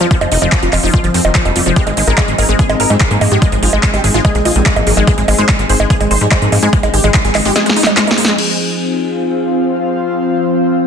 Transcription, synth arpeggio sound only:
0.01 F3
0.11 F3
0.21 F3
0.32 F3
0.42 F3
0.52 F3
0.63 F3
0.73 F4
0.83 F3
0.94 F4
1.04 F3
1.14 F3
1.25 D#3
1.35 F3
1.45 G3
1.56 G3
1.66 F3
1.76 G#3
1.87 G#3
1.97 G#3
2.07 G#3
2.18 G#3
2.28 G#3
2.38 G#4
2.49 G#3
2.59 G#4
2.70 G#3
2.80 G#3
2.90 G3
3.01 G#3
3.11 A#3
3.21 A#3
3.32 G#3
3.42 G#3
3.52 G#3
3.63 G#3
3.73 G#3
3.83 G#3
3.94 G#3
4.04 G#4
4.14 G#3
4.25 G#4
4.35 G#3
4.45 G#3
4.56 G3
4.66 G#3
4.76 A#3
4.87 A#3
4.97 G#3
5.07 G#3
5.18 G#3
5.28 G#3
5.38 G#3
5.49 G#3
5.59 G#3
5.69 G#4
5.80 G#3
5.90 G#4
6.01 G#3
6.11 G#3
6.21 G3
6.32 G#3
6.42 A#3
6.52 A#3
6.63 G#3
6.73 G#3
6.83 G#3
6.94 G#3
7.04 G#3
7.14 G#3
7.25 G#3
7.35 G#4
7.45 G#3
7.56 G#4
7.66 G#3
7.76 G#3
7.87 G3
7.97 G#3
8.07 A#3
8.18 A#3
8.28 G#3

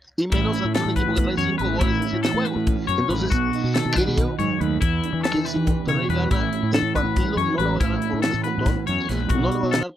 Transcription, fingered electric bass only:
0.33 A1
0.64 A2
0.85 A2
1.07 A2
1.38 F#2
1.60 A1
1.81 A1
2.13 A2
2.34 A2
2.56 A2
2.88 F#2
3.09 A1
3.32 B1
3.64 B2
3.86 B2
4.08 B2
4.39 G#2
4.61 D#2
4.82 E2
5.13 E3
5.35 E3
5.56 E3
5.87 C#3
6.09 E2
6.31 A1
6.63 A2
6.82 A2
7.03 A2
7.36 F#2
7.59 A1
7.80 A1
8.13 A2
8.34 A2
8.58 A2
8.88 F#2
9.09 A#1
9.30 B1
9.63 B2

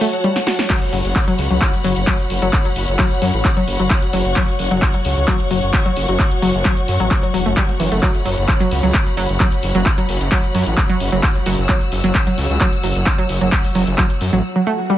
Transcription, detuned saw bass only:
0.93 F#1
1.05 F#1
1.38 C#2
1.51 C#2
1.84 F#1
1.96 F#1
2.30 F#1
2.42 F#1
2.76 F#1
2.88 F#1
3.22 F#2
3.34 A1
3.68 F#1
3.80 F#1
4.13 F#1
4.25 F#1
4.59 F#1
4.71 F#1
5.05 C#2
5.17 C#2
5.51 F#1
5.63 F#1
5.96 F#1
6.08 F#1
6.42 F#1
6.54 F#1
6.88 F#2
7.00 A1
7.34 E1
7.46 F#1
7.80 F#1
7.92 F#1
8.26 F#1
8.38 F#1
8.71 C#2
8.83 C#2
9.17 F#1
9.29 F#1
9.63 F#1
9.75 F#1
10.09 F#1
10.21 F#1
10.55 F#2
10.67 A1
11.00 F#1
11.12 F#1
11.46 F#1
11.58 F#1
11.92 F#1
12.04 F#1
12.38 C#2
12.50 C#2
12.84 F#1
12.96 F#1
13.29 F#1
13.41 F#1
13.75 F#1
13.87 F#1
14.21 F#2
14.33 A1

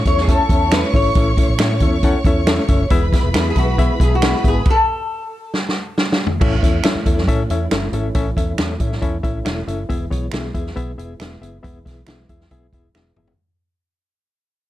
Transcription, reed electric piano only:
0.07 C#4 E4 A4 E5
0.29 C#4 E4 A4 E5
0.51 C#4 E4 A4 E5
0.72 C#4 E4 A4 E5
0.94 C#4 E4 A4 E5
1.17 A2 C#4 E4 A4 E5
1.38 C#4 E4 A4 E5
1.60 C#4 E4 A4 E5
1.82 C#4 E4 A4 E5
2.04 C#4 E4 A4 F#5
2.26 C#4 E4 A4 E5
2.47 C#4 E4 A4 E5
2.69 C#4 E4 A4 E5
2.91 E3 B3 E4 G#4 E5
3.13 B3 E4 G#4 E5
3.35 B3 E4 G#4 E5
3.57 B3 E4 G#4 E5
3.79 B3 E4 G#4 E5
4.00 B3 E4 G#4 E5
4.23 B3 E4 G#4 E5
4.44 B3 E4 G#4 E5
6.41 A2 C#4 E4 A4 E5
6.63 C#4 E4 A4 E5
6.84 C#4 E4 A4 E5
7.06 C#4 E4 A4 E5
7.28 C#4 E4 A4 E5
7.51 C#4 E4 A4 E5
7.72 C#4 E4 A4 E5
7.93 C#4 E4 A4 E5
8.15 A2 C#4 E4 A4 E5
8.37 C#4 E4 A4 E5
8.59 C#4 E4 A4 E5
8.80 C#4 E4 A4 E5
9.02 C#4 E4 A4 E5
9.23 C#4 E4 A4 E5
9.45 C#4 E4 A4 E5
9.67 C#4 E4 A4 E5
9.89 E3 B3 E4 G#4 E5
10.11 B3 E4 G#4 C#5
10.33 B3 E4 G#4 E5
10.54 B3 E4 G#4 E5
10.76 B3 E4 G#4 E5
10.98 B3 E4 G#4 E5
11.20 B3 E4 G#4 E5
11.41 B3 E4 G#4 E5
11.63 E3 B3 E4 G#4 E5
11.85 B3 E4 G#4 E5
12.07 B3 E4 G#4 E5
12.29 B3 E4 G#4 E5
12.51 B3 E4 G#4 E5
12.74 B3 E4 G#4 E5
12.95 B3 E4 G#4 E5
13.17 B3 E4 G#4 E5

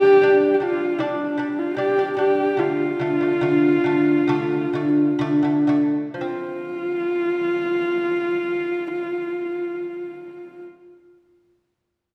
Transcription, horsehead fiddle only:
Already playing: G4
0.54 G4
0.63 F4
1.01 D4
1.59 F4
1.78 G4
2.19 G4
2.60 F4
6.19 F4

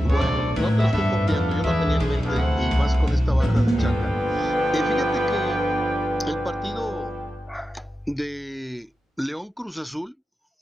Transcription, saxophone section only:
0.56 F#3 C4 E4 B4
1.99 F3 D4 E4 G#4
3.40 F#3 C4 E4 B4
3.77 F3 B3 F4 A4

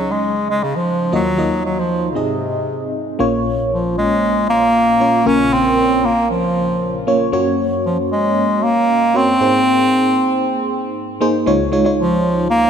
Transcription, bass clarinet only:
Already playing: F#3
0.11 G#3
0.50 G#3
0.63 C#3
0.76 F3
1.15 F#3
1.66 F#3
1.79 F3
2.11 C#3
2.19 C3
3.73 F3
3.98 G#3
4.50 A#3
5.27 C#4
5.53 C4
6.05 A#3
6.31 F3
7.86 F3
8.12 G#3
8.64 A#3
9.17 C4
12.00 F3
12.50 A#3

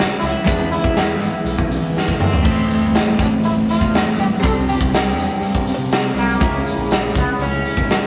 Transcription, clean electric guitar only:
Already playing: C#3 G#3 C#4 E4
0.44 E3 G#3 B3 E4
2.43 A2 E3 A3 C4 E4
4.40 C3 G3 C4 D4
6.40 C#3 G#3 C#4 E4

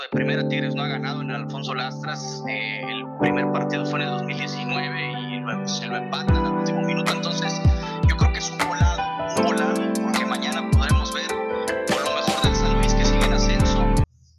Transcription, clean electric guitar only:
0.13 D3 A4
0.52 C4
0.90 A4
1.29 G4
1.67 G4
1.88 A4
2.06 G4
2.44 C4
2.83 G4
3.04 A4
3.21 D3 F#4
3.60 G3
3.98 F#4
4.37 B3
4.75 F#4
5.13 B3
5.52 G3
5.90 F#4
6.29 E3 B4
6.67 D4
7.06 B4
7.44 G4
7.83 A4
8.04 B4
8.22 G4
8.60 D4
8.98 B4
9.36 A3 C5
9.75 E4
10.14 C5
10.52 G4
10.90 C5
11.29 G4
11.67 E4
12.06 C5
12.44 D3
12.65 C4
12.83 G4
13.04 C4
13.21 A3
13.42 G4
13.59 C4
13.80 A3
13.98 D3

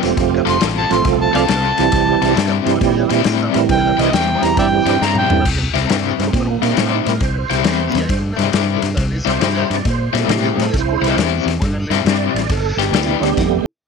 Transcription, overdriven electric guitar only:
0.46 F3 C4 F4 A4
0.61 F3 C4 F4 A4
1.33 F3 C4 F4 A4
1.49 F3 C4 F4 A4
2.22 C3 G3 C4 E4
2.37 C3 G3 C4 E4
3.10 C3 G3 C4 E4
3.24 C3 G3 C4 E4
3.97 C3 G3 C4 E4
4.13 C3 G3 C4 E4
4.86 C3 G3 C4 E4
5.02 C3 G3 C4 E4
5.74 C3 G3 C4 E4
5.90 C3 G3 C4 E4
6.62 C3 G3 C4 E4
6.77 C3 G3 C4 E4
7.50 C3 G3 C4 E4
7.63 C3 G3 C4 E4
8.37 C3 G3 C4 E4
8.51 C3 G3 C4 E4
9.25 C3 G3 C4 E4
9.40 C3 G3 C4 E4
10.13 C3 G3 C4 E4
10.28 C3 G3 C4 E4
11.02 C3 G3 C4 E4
11.18 C3 G3 C4 E4
11.91 C3 G3 C4 E4
12.05 C3 G3 C4 E4
12.79 G3 B3 D4 G4
12.93 G3 B3 D4 G4

